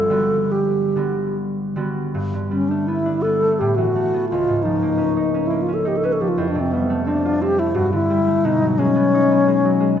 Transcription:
Already playing: G1 G2 A4
0.10 D3 G3 B3 F#4
0.52 G4
0.96 D3 G3 B3 F#4
1.76 D3 G3 B3 F#4
2.14 G2
2.33 D3
2.51 G3 C#4
2.69 A3 D4
2.87 B3 E4
3.06 D4
3.22 B3 A4
3.42 A3
3.59 A2 G4
3.76 E3 F#4
3.95 A3
4.14 B3
4.29 C#2 F4
4.49 G#2
4.63 F3 D#4
4.82 A#3
4.98 C#4
5.16 D#4
5.34 C#4
5.47 A#3 E4
5.62 F4
5.68 C#4
5.74 A4
5.85 D#4 G4
5.97 A4
6.04 C#4 B4
6.13 A4
6.21 F3 G4
6.28 F4
6.38 F2 E4
6.49 D4
6.55 C3
6.61 C4
6.72 G3 B3
6.90 A3
7.06 C4 D4
7.25 F4
7.42 C4 G4
7.58 A3 E4
7.75 G2 F#4
7.92 D3 E4
8.10 G3
8.27 A3
8.45 B2 D#4
8.62 F#3
8.79 G#3 C#4
8.96 B3
9.14 D#4
9.31 B3
9.48 G#3
9.65 F#3
9.80 G#3
9.97 B3

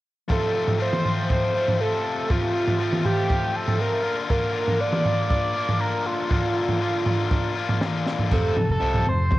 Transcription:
0.28 F2 C3 F3 A3 C4 F4 A4, kick, floor tom
0.53 F3 A3 C4 F4
0.67 floor tom
0.78 F3 A3 C4 F4
0.82 C5
0.93 mid tom
1.05 F3 A3 C4 F4, floor tom
1.30 C5, kick, floor tom
1.54 F3 A3 C4 F4
1.68 floor tom
1.78 F2 C3 F3 A3 C4 F4 A4
2.29 F2 C3 F3 A3 C4 F4, kick, floor tom
2.54 F3 A3 C4 F4
2.68 floor tom
2.78 F3 A3 C4 F4
2.82 F4
2.93 mid tom
3.03 F3 A3 C4 F4 G4, floor tom
3.30 kick, floor tom
3.54 F3 A3 C4 F4 A4
3.68 floor tom
3.78 F2 C3 F3 A3 C4 F4 A#4
4.02 A#2 D3 A#3 D4 F4
4.28 A#2 D3 A#3 D4 F4 A#4, kick, floor tom
4.53 A#3 D4 F4
4.68 floor tom
4.78 D3 A#3 D4 F4 D5
4.93 mid tom
5.04 A#3 D4 F4, floor tom
5.29 D5, kick, floor tom
5.54 A#3 D4 F4
5.69 floor tom
5.79 A#2 D3 A#3 D4 F4 A#4
6.06 F4
6.29 A#2 D3 A#3 D4 F4, kick, floor tom
6.55 A#3 D4 F4
6.69 floor tom
6.80 D3 A#3 D4 F4
7.05 A#3 D4 F4, floor tom
7.31 kick, floor tom
7.55 A#3 D4 F4
7.69 floor tom
7.81 A#2 D3 A#3 D4 F4, snare, mid tom
8.06 snare
8.19 floor tom
8.31 F1 F2 C3 F3 A4, kick, floor tom, crash
8.56 F2 C3, floor tom
8.69 F2 A4
8.80 C2 F2 C3 F3
8.94 floor tom
9.06 F2 C3 C5
9.31 F2 C3, kick, floor tom

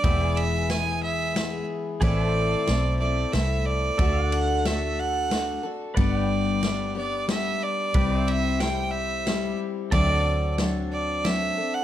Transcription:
Already playing: D5
0.04 E1 E3 G#3 B3 E4 G4 G#4 B4 E5, kick, ride
0.24 G#4
0.37 E5, ride
0.69 G#3 B3 E4 G#4 G#5, snare, ride
1.03 E5
1.34 G#3 B3 E4 G#4, snare, ride
2.00 A1 A2 E3 A3 C4 E4 G#4 A4 B4 D5 E5, kick, ride
2.21 A4 C5
2.67 B1 A3 C4 E4 A4, snare, ride
3.00 A3 C4 E4 A4 D5
3.32 C2 A3 C4 E4 E5, snare, ride
3.36 A4
3.66 D5
3.98 D2 D3 A3 D4 F#4 A4 D5 E5, kick, ride
4.24 F#5
4.32 F#5, ride
4.65 A3 D4 F#4 A4 E5, snare, ride
4.99 F#5
5.30 A3 D4 F#4 A4, snare, ride
5.63 D4 F#4 A4
5.95 G1 G2 D3 G3 B3 D4 B4 D5 F#5, kick, ride
5.99 G4 D5
6.17 G5
6.62 G3 B3 D4 G4, snare, ride
6.95 G3 B3 D4 G4 D5
7.27 G3 B3 D4 G4 E5, snare, ride
7.63 D5
7.94 C2 C3 G3 C4 E4 G4 B4 D5 G5, kick, ride
8.15 C5
8.20 E5
8.27 E5, ride
8.60 G3 C4 E4 G4 G5, snare, ride
8.91 E5
9.26 G3 C4 E4 G4, snare, ride
9.91 D2 D3 F#3 C4 D4 A4 D5 E5 G5, kick, ride
10.14 D5 F#5
10.58 F#3 C4 D4 A4, snare, ride
10.92 D5
11.24 F#3 C4 D4 A4 E5, snare, ride
11.58 C4 D4 A4
11.74 F#5

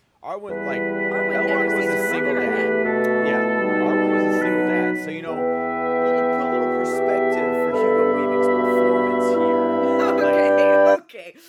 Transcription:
0.49 E2 G3 E4 B4
2.09 B3 G4
2.46 A3
2.84 B2 F#4 A4
3.23 E4
3.60 G3 D#4
4.41 F#3 D#4 B4
5.27 E2 B3 B4 E5 G5
6.53 F#4
6.93 B3 G4 E5 G5
7.32 B4 A5
7.72 G2 B3 A4 E5 B5
8.13 G4
8.53 F#4
9.35 B3 E4 E5 B5
9.78 C4
10.20 D4 D5 G5 B5

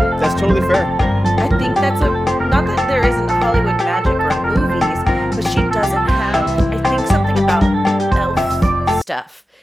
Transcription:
Already playing: F5
0.00 F1 F2 F3 A3 C4 A4
0.11 A4
0.23 F3 C5, cross-stick, closed hi-hat, muted conga, low agogo
0.36 F1 A#4
0.49 A3 C5, kick, high conga
0.62 C5
0.74 C4 A4, cross-stick, closed hi-hat, low conga, low agogo
0.87 F1
0.99 G1 G2 F3 C4 A#4, kick, cross-stick, muted conga, low agogo
1.03 F4
1.12 G1
1.25 F3 A4, closed hi-hat, high conga
1.38 cross-stick, low agogo
1.51 G1 A2 A#4, kick, muted conga, high conga, low conga
1.63 A4
1.76 G2 G4, closed hi-hat, low agogo
1.90 A4
2.01 F1 F2 F3 A3 C4 A4 C5, kick, muted conga
2.15 A4
2.27 F3 C5, cross-stick, closed hi-hat, muted conga, low agogo
2.40 F1 A#4
2.52 A3 C5, kick, high conga
2.66 C5
2.77 A4, muted nylon-string guitar stroke, cross-stick, closed hi-hat, low agogo
2.91 F1
3.03 A#1 A#2 F4 A#4, kick, cross-stick, muted conga, high conga, low agogo
3.17 A#1
3.29 F3 A4, closed hi-hat
3.42 cross-stick, low agogo
3.54 A#1 A#3 A#4, kick, muted conga, high conga
3.67 A4
3.79 G4, cross-stick, closed hi-hat, low agogo
3.93 A4
4.05 F1 F2 A4 C5, kick, muted conga
4.19 A4
4.30 F3 C5, cross-stick, closed hi-hat, muted conga, low agogo
4.43 F1 A#4
4.56 A3 C5, kick, high conga
4.70 C5
4.81 C4 A4, cross-stick, closed hi-hat, low conga, low agogo
4.95 F1
5.06 G1 F3 C4 F4 A#4, muted nylon-string guitar stroke, kick, cross-stick, muted conga, low agogo
5.20 G1
5.32 A1 F3, muted clean electric guitar stroke, closed hi-hat, high conga
5.45 cross-stick, low agogo
5.57 A#1 C4 A#4, kick, muted conga, high conga, low conga
5.71 A4
5.82 C2 F4 G4, closed hi-hat, low agogo
5.96 A4
6.08 C2 C3 C5, kick, crash, muted conga
6.33 E3 E5, cross-stick, closed hi-hat, muted conga, low agogo
6.46 C2, closed hi-hat
6.58 E4, kick, closed hi-hat, high conga
6.85 C4 C5, cross-stick, closed hi-hat, low agogo
6.98 A4, closed hi-hat
7.09 G1 G2 G4, kick, cross-stick, closed hi-hat, muted conga, high conga, low agogo
7.24 A4
7.35 G3 G4, closed hi-hat
7.48 A4, cross-stick, closed hi-hat, low agogo
7.61 G2 D4 A#4, kick, closed hi-hat, high conga
7.74 A4
7.85 G2 A#3 A4, cross-stick, closed hi-hat, muted conga, low agogo
8.00 G4, closed hi-hat
8.11 F1 F2 C5, kick, closed hi-hat, muted conga
8.37 F3 E5, cross-stick, closed hi-hat, muted conga, low conga, low agogo
8.50 F1, closed hi-hat
8.62 C4 D5, kick, closed hi-hat, high conga
8.87 A3 A4, cross-stick, closed hi-hat, low agogo

